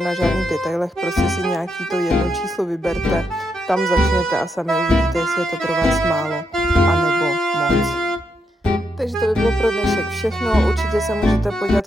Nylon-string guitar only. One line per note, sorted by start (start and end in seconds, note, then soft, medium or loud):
0.22 0.31 C3 medium
0.22 0.31 E3 medium
0.22 0.31 G3 medium
0.22 0.31 C4 medium
0.22 0.31 E4 medium
1.16 1.26 C3 medium
1.16 1.26 D#3 medium
1.16 1.26 G#3 medium
1.16 1.26 C4 medium
1.16 1.26 F4 medium
2.10 2.20 C3 medium
2.10 2.20 D#3 medium
2.10 2.20 G#3 medium
2.10 2.20 C4 medium
2.10 2.20 F4 medium
3.04 3.13 B2 medium
3.04 3.14 D3 medium
3.04 3.14 G3 medium
3.04 3.14 B3 medium
3.04 3.14 G4 medium
3.96 4.05 B2 medium
3.96 4.06 D3 medium
3.96 4.05 G3 medium
3.96 4.06 B3 medium
3.96 4.06 G4 loud
4.90 4.98 C3 medium
4.90 4.99 E3 medium
4.90 4.99 A#3 medium
4.90 4.99 C4 medium
4.90 4.99 E4 loud
5.83 5.91 C3 medium
5.83 5.92 E3 medium
5.83 5.92 A#3 medium
5.83 5.92 C4 loud
5.83 5.92 E4 loud
6.75 6.84 C3 medium
6.75 6.84 D#3 medium
6.75 6.85 G#3 medium
6.75 6.85 C4 medium
6.75 6.85 F4 medium
7.70 7.79 C3 medium
7.70 7.79 D#3 medium
7.70 7.79 G#3 medium
7.70 7.79 C4 medium
7.70 7.79 F4 medium
8.64 8.74 C3 medium
8.64 8.74 F3 medium
8.64 8.74 G#3 medium
8.64 8.74 C4 medium
8.64 8.74 G4 medium
9.35 9.45 C3 medium
9.35 9.45 F3 medium
9.35 9.45 G#3 medium
9.35 9.45 C4 medium
9.35 9.45 G4 medium
9.83 9.92 C3 medium
9.83 9.92 F3 medium
9.83 9.92 G#3 medium
9.83 9.92 C4 medium
9.83 9.93 G4 medium
10.53 10.62 D3 medium
10.53 10.62 A3 medium
10.53 10.63 C4 medium
10.53 10.63 F#4 medium
11.22 11.31 D3 medium
11.22 11.31 A3 medium
11.22 11.31 C4 medium
11.22 11.32 F#4 medium
11.68 11.78 D3 medium
11.68 11.78 A3 medium
11.68 11.78 C4 medium
11.68 11.78 F#4 medium